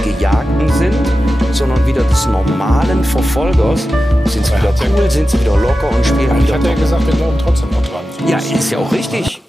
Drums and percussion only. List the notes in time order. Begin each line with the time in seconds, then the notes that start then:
0.32 kick, ride
0.68 kick, ride
0.91 snare
1.04 snare, ride
1.27 snare
1.39 snare, ride
1.76 kick, ride
1.98 snare
2.11 kick, ride
2.47 ride
2.69 kick
2.82 snare, ride
3.18 ride
3.53 kick, ride
3.76 snare
3.89 ride
4.11 kick
4.25 snare, open hi-hat
4.47 kick
4.60 kick, ride
4.83 snare
4.97 ride
5.32 snare, open hi-hat
5.54 kick
5.68 kick, ride
5.91 snare
6.05 ride
6.40 kick, ride
6.63 snare
6.76 snare, ride
6.99 snare
7.11 snare, ride
7.47 kick, ride
7.71 snare
7.84 ride
8.19 ride
8.55 snare, ride
8.90 snare, open hi-hat